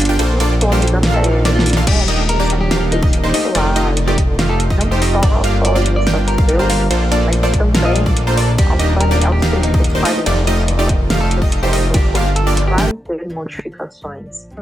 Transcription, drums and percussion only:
0.02 closed hi-hat
0.05 closed hi-hat
0.19 closed hi-hat, ride
0.40 closed hi-hat
0.61 closed hi-hat
0.82 closed hi-hat
0.87 closed hi-hat
1.03 snare, closed hi-hat, ride
1.24 closed hi-hat
1.45 snare, closed hi-hat
1.59 snare
1.66 closed hi-hat, open hi-hat
1.73 snare, closed hi-hat
1.87 kick, closed hi-hat, crash, ride
2.08 closed hi-hat
2.29 closed hi-hat
2.50 closed hi-hat
2.71 snare, closed hi-hat, ride
2.92 closed hi-hat
3.03 kick
3.13 closed hi-hat
3.34 open hi-hat
3.55 closed hi-hat, ride
3.76 closed hi-hat
3.97 closed hi-hat
4.18 kick, closed hi-hat
4.39 snare, closed hi-hat, ride
4.60 closed hi-hat
4.70 kick
4.81 closed hi-hat
5.02 open hi-hat
5.23 kick, closed hi-hat, ride
5.44 closed hi-hat
5.65 closed hi-hat
5.86 closed hi-hat
6.07 snare, closed hi-hat, ride
6.28 closed hi-hat
6.38 kick
6.49 closed hi-hat
6.70 open hi-hat
6.91 closed hi-hat, ride
7.12 closed hi-hat
7.33 closed hi-hat
7.54 kick, closed hi-hat
7.75 snare, closed hi-hat, ride
7.96 closed hi-hat
8.06 kick
8.17 closed hi-hat
8.38 open hi-hat
8.58 kick, closed hi-hat, ride
8.80 closed hi-hat
9.01 closed hi-hat
9.21 closed hi-hat
9.42 snare, closed hi-hat, ride
9.63 closed hi-hat
9.74 kick
9.84 closed hi-hat
10.05 open hi-hat
10.26 closed hi-hat, ride
10.47 closed hi-hat
10.68 closed hi-hat
10.89 kick, closed hi-hat
11.10 snare, closed hi-hat, ride
11.31 closed hi-hat
11.42 kick
11.52 closed hi-hat
11.73 open hi-hat
11.94 kick, closed hi-hat, ride
12.15 closed hi-hat
12.36 closed hi-hat
12.57 closed hi-hat
12.78 snare, closed hi-hat, ride

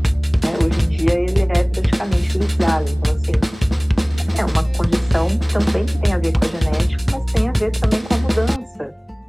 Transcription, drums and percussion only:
0.05 kick, closed hi-hat
0.23 closed hi-hat
0.34 kick
0.42 snare, closed hi-hat
0.53 snare
0.61 kick, closed hi-hat
0.71 snare
0.79 kick, closed hi-hat
0.99 closed hi-hat
1.08 kick, closed hi-hat
1.28 closed hi-hat
1.36 kick, closed hi-hat
1.55 kick, closed hi-hat
1.74 closed hi-hat
1.84 kick
1.93 snare, closed hi-hat
2.03 snare
2.11 kick, open hi-hat
2.30 closed hi-hat
2.40 snare
2.49 closed hi-hat
2.60 snare
2.68 snare, closed hi-hat
2.87 closed hi-hat
3.05 kick, closed hi-hat
3.24 closed hi-hat
3.34 kick
3.42 snare, closed hi-hat
3.53 snare
3.61 kick, closed hi-hat
3.71 snare
3.80 closed hi-hat
3.91 kick
3.98 snare, closed hi-hat
4.09 snare
4.18 closed hi-hat
4.28 snare
4.36 closed hi-hat
4.47 snare
4.55 kick, closed hi-hat
4.74 closed hi-hat
4.84 kick
4.92 snare, closed hi-hat
5.02 snare
5.11 kick, open hi-hat
5.29 closed hi-hat
5.41 snare
5.49 closed hi-hat
5.59 snare
5.67 snare, closed hi-hat
5.88 closed hi-hat
6.05 kick, closed hi-hat
6.24 closed hi-hat
6.35 kick
6.42 snare, closed hi-hat
6.53 snare
6.61 kick, closed hi-hat
6.72 snare
6.80 kick, closed hi-hat
6.99 closed hi-hat
7.08 kick, closed hi-hat
7.28 closed hi-hat
7.36 kick, closed hi-hat
7.55 kick, closed hi-hat
7.74 closed hi-hat
7.84 kick
7.91 snare, closed hi-hat
8.03 snare
8.10 snare, closed hi-hat
8.29 snare, closed hi-hat
8.40 snare
8.47 snare, closed hi-hat

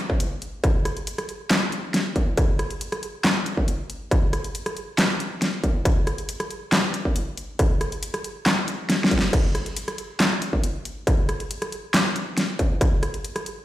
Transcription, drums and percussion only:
0.10 kick
0.20 closed hi-hat
0.42 closed hi-hat
0.64 kick, cross-stick, closed hi-hat
0.85 cross-stick, closed hi-hat
0.97 closed hi-hat
1.07 closed hi-hat
1.18 cross-stick, closed hi-hat
1.29 closed hi-hat
1.50 snare, clap, closed hi-hat
1.72 closed hi-hat
1.94 snare, closed hi-hat
2.16 kick, closed hi-hat
2.37 kick, cross-stick, closed hi-hat
2.59 cross-stick, closed hi-hat
2.70 closed hi-hat
2.81 closed hi-hat
2.92 cross-stick, closed hi-hat
3.03 closed hi-hat
3.24 snare, clap, closed hi-hat
3.46 closed hi-hat
3.57 kick
3.68 closed hi-hat
3.90 closed hi-hat
4.11 kick, cross-stick, closed hi-hat
4.33 cross-stick, closed hi-hat
4.44 closed hi-hat
4.55 closed hi-hat
4.66 cross-stick, closed hi-hat
4.77 closed hi-hat
4.98 snare, clap, closed hi-hat
5.20 closed hi-hat
5.42 snare, closed hi-hat
5.64 kick, closed hi-hat
5.85 kick, cross-stick, closed hi-hat
6.07 cross-stick, closed hi-hat
6.18 closed hi-hat
6.29 closed hi-hat
6.40 cross-stick, closed hi-hat
6.51 closed hi-hat
6.72 snare, clap, closed hi-hat
6.94 closed hi-hat
7.05 kick
7.16 closed hi-hat
7.37 closed hi-hat
7.59 kick, cross-stick, closed hi-hat
7.81 cross-stick, closed hi-hat
7.92 closed hi-hat
8.03 closed hi-hat
8.14 cross-stick, closed hi-hat
8.24 closed hi-hat
8.46 snare, clap, closed hi-hat
8.68 closed hi-hat
8.90 snare, closed hi-hat
9.04 snare
9.11 kick, closed hi-hat
9.19 snare
9.33 kick, cross-stick, closed hi-hat, crash
9.55 cross-stick, closed hi-hat
9.66 closed hi-hat
9.77 closed hi-hat
9.88 cross-stick, closed hi-hat
9.98 closed hi-hat
10.20 snare, clap, closed hi-hat
10.42 closed hi-hat
10.53 kick
10.64 closed hi-hat
10.85 closed hi-hat
11.07 kick, cross-stick, closed hi-hat
11.29 cross-stick, closed hi-hat
11.40 closed hi-hat
11.51 closed hi-hat
11.62 cross-stick, closed hi-hat
11.72 closed hi-hat
11.94 snare, clap, closed hi-hat
12.16 closed hi-hat
12.38 snare, closed hi-hat
12.59 kick, closed hi-hat
12.81 kick, cross-stick, closed hi-hat
13.03 cross-stick, closed hi-hat
13.14 closed hi-hat
13.25 closed hi-hat
13.36 cross-stick, closed hi-hat
13.46 closed hi-hat

